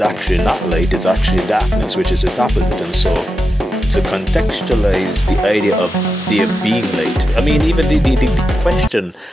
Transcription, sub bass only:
\new Staff \with { instrumentName = "Sub bass" } { \clef bass \time 4/4 \key fis \minor \tempo 4 = 135 r8 fis,,16 fis,,16 r8 fis,,16 fis,,16 r8 fis,,16 fis,,16 r8 fis,,16 fis,,16 | r8 fis,,16 fis,,16 r8 fis,,16 fis,,16 r8 fis,,16 fis,,16 r8 fis,,16 fis,,16 | r8 fis,,16 fis,,16 r8 fis,,16 fis,,16 r8 fis,,16 fis,,16 r8 fis,,16 fis,,16 | r1 |
r8 fis,,16 fis,,16 r8 fis,,16 fis,,16 r8 fis,,16 fis,,16 r8 fis,,16 fis,,16 | }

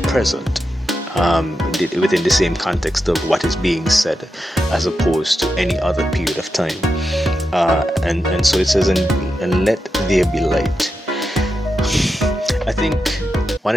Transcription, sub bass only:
\new Staff \with { instrumentName = "Sub bass" } { \clef bass \time 4/4 \key ees \minor \tempo 4 = 106 des,8 r16 ces,8. r8 des,8 r4. | aes,,8 r16 ges,,8. r8 aes,,8 r4. | ees,8 r16 ces,16 r8 bes,,8 des,8. bes,,16 r4 | ees,4~ ees,16 r16 des,16 r16 ees,8. des,8. ees,8 |
des,8 r16 bes,,16 r8 aes,,8 ces,8. aes,,16 r4 | aes,,4~ aes,,16 r16 ges,,16 r16 aes,,8. ges,,8. aes,,8 | }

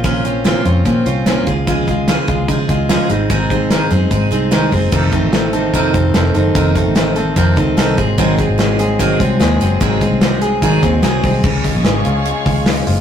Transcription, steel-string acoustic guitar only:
\new Staff \with { instrumentName = "Steel-string acoustic guitar" } { \time 4/4 \key des \major \tempo 4 = 147 <bes, f c' des' f'>8 <c' des' f'>8 <bes, f c' des' f'>8 <c' des' f'>8 <f c' des' f'>8 <c' des' f'>8 <bes, f c' des' f'>8 <aes f' aes'>8 | <des f aes f' aes'>8 <aes f' aes'>8 <des f aes f' aes'>8 <aes f' aes'>8 <f aes f' aes'>8 <aes f' aes'>8 <des f aes f' aes'>8 <aes c' ees' aes'>8 | <aes, ees aes c' ees' aes'>8 <aes c' ees' aes'>8 <aes, ees aes c' ees' aes'>8 <aes c' ees' aes'>8 <aes c' ees' aes'>8 <aes c' ees' aes'>8 <aes, ees aes c' ees' aes'>8 <aes c' ees' aes'>8 | <f, c ees c' ees' a'>8 <ees c' ees' a'>8 <ees c' ees' a'>8 <ees c' ees' a'>8 <f, c ees c' ees' a'>8 <ees c' ees' a'>8 <ees c' ees' a'>8 <ees c' ees' a'>8 |
<f, c ees c' ees' a'>8 <ees c' ees' a'>8 <ees c' ees' a'>8 <ees c' ees' a'>8 <f, c ees c' ees' a'>8 <ees c' ees' a'>8 <ees c' ees' a'>8 <ges aes c' aes'>8 | <aes, ees ges aes c' aes'>8 <ges aes c' aes'>8 <ges aes c' aes'>8 <ges aes c' aes'>8 <aes, ees ges aes c' aes'>8 <ges aes c' aes'>8 <ges aes c' aes'>8 <ges aes c' aes'>8 | <aes, ees ges aes c' aes'>8 <ges aes c' aes'>8 <ges aes c' aes'>8 <ges aes c' aes'>8 <aes, ees ges aes c' aes'>8 <ges aes c' aes'>8 <ges aes c' aes'>8 <ges aes c' aes'>8 | r1 | }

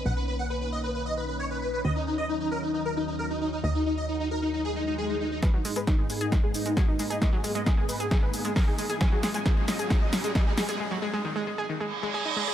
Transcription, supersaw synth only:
\new Staff \with { instrumentName = "Supersaw synth" } { \time 4/4 \key gis \minor \tempo 4 = 134 fis''16 b'16 b'16 fis''16 b'16 b'16 dis''16 b'16 b'16 dis''16 b'16 b'16 cis''16 b'16 b'16 b'16 | dis''16 dis'16 dis'16 dis''16 dis'16 dis'16 ais'16 dis'16 dis'16 ais'16 dis'16 dis'16 ais'16 dis'16 dis'16 dis'16 | dis''16 dis'16 dis'16 dis''16 dis'16 dis'16 ais'16 dis'16 dis'16 gis'16 dis'16 dis'16 gis'16 dis'16 dis'16 dis'16 | b'16 dis'16 dis'16 b'16 dis'16 dis'16 gis'16 dis'16 dis'16 gis'16 dis'16 dis'16 fis'16 dis'16 dis'16 dis'16 |
dis''16 gis'16 gis'16 dis''16 gis'16 gis'16 b'16 gis'16 gis'16 b'16 gis'16 gis'16 ais'16 gis'16 gis'16 gis'16 | gis''16 gis'16 gis'16 gis''16 gis'16 gis'16 dis''16 gis'16 gis'16 dis''16 gis'16 gis'16 dis''16 gis'16 gis'16 gis'16 | r1 | }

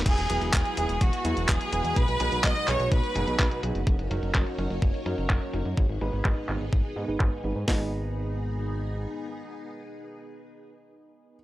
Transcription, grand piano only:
\new Staff \with { instrumentName = "Grand piano" } { \time 4/4 \key gis \minor \tempo 4 = 126 r8 <fis b e' gis'>4 <fis b e' gis'>16 r8. <fis b e' gis'>4 <b, fis b e' gis'>16 r16 | r8 <b, fis b dis' gis'>4 <b, fis b dis' gis'>16 r8. <b, fis b dis' gis'>4 <fis b dis' gis'>16 r16 | r8 <fis cis' dis' ais'>4 <fis cis' dis' ais'>16 r8. <fis cis' dis' ais'>4 <fis cis' dis' ais'>16 r16 | r8 <gis, gis b dis' b'>4 <gis, gis b dis' b'>16 r8. <gis, gis b dis' b'>16 <gis, gis b dis' b'>8. <gis, gis b dis' b'>16 r16 |
<b dis' gis' dis''>1~ | <b dis' gis' dis''>1 | }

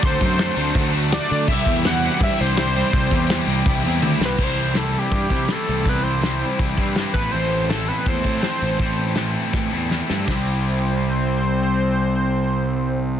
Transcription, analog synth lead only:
\new Staff \with { instrumentName = "Analog synth lead" } { \time 4/4 \key c \lydian \tempo 4 = 163 c''8 c''2 r8 d''4 | e''4 fis''4 e''8 c''8 c''8 c''8~ | c''4. r2 b'8 | c''4 a'8 g'4. a'4 |
b'8 c''4. r4. b'8 | c''4 a'8 b'8 c''2~ | c''2. r4 | c''1~ |
c''1 | }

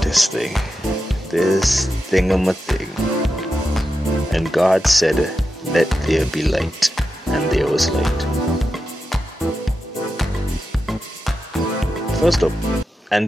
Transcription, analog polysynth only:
\new Staff \with { instrumentName = "Analog polysynth" } { \time 4/4 \key d \dorian \tempo 4 = 112 r4. <a d' e' f' c''>16 r8. <a d' e' f' c''>16 r4 r16 | r4. <a d' e' f' c''>4~ <a d' e' f' c''>16 r8. <a d' e' f' c''>16 r16 | r4. <b d' e' g' b'>16 r8. <b d' e' g' b'>16 r4 r16 | r4. <b d' e' g' b'>4~ <b d' e' g' b'>16 <b d' e' g' b'>8. <b d' e' g' b'>16 <b d' e' g' b'>16 |
r4. <a c' e' g' b'>16 r8. <a c' e' g' b'>16 r4 r16 | r4. <a c' e' g' b'>4~ <a c' e' g' b'>16 r8. <a c' e' g' b'>16 r16 | }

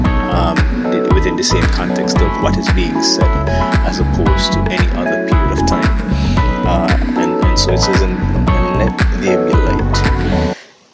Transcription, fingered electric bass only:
\new Staff \with { instrumentName = "Fingered electric bass" } { \clef bass \time 4/4 \key b \mixolydian \tempo 4 = 114 b,,16 r16 b,,16 r4 r16 dis,16 r8 a,,16 r4 | fis,,16 r16 fis,,16 r4. cis,16 e,,16 r8. cis,16 fis,,16 | fis,,16 r16 fis,,16 r4. cis,16 e,,16 r8. cis,16 fis,,16 | b,,16 r16 b,,16 r4. fis,,16 a,,16 r8. fis,,16 b,,16 |
b,,16 r16 b,,16 r4. fis,,16 fis,,4 dis,16 r16 | }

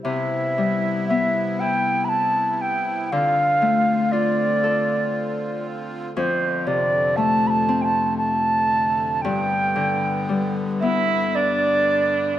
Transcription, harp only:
\new Staff \with { instrumentName = "Harp" } { \clef bass \time 3/4 \key c \major \tempo 4 = 58 c8 g8 b8 e'4. | d8 a8 f'8 a'4. | f,8 c8 a8 c'4. | g,8 d8 g8 b4. | }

